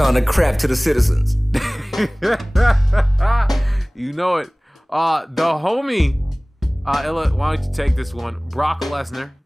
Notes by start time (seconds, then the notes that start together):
Already playing: G#1
0.04 snare, closed hi-hat
0.35 G#1, kick, closed hi-hat
0.67 closed hi-hat
0.98 G#1, kick, closed hi-hat
1.30 closed hi-hat
1.61 G#1, closed hi-hat
1.93 snare, closed hi-hat
2.24 snare
2.39 floor tom
2.55 F#1, kick, crash
2.87 closed hi-hat
3.18 closed hi-hat
3.49 snare, closed hi-hat
3.81 closed hi-hat
4.12 closed hi-hat
4.43 closed hi-hat
4.75 closed hi-hat
5.06 closed hi-hat
5.37 snare, closed hi-hat
5.69 closed hi-hat
6.00 F#1, kick, closed hi-hat
6.31 closed hi-hat
6.62 F#1, kick, closed hi-hat
6.93 snare, closed hi-hat
7.25 F#1, kick, closed hi-hat
7.56 closed hi-hat
7.87 E2, kick, closed hi-hat
8.19 snare, closed hi-hat
8.50 closed hi-hat
8.81 snare, closed hi-hat
9.13 snare, closed hi-hat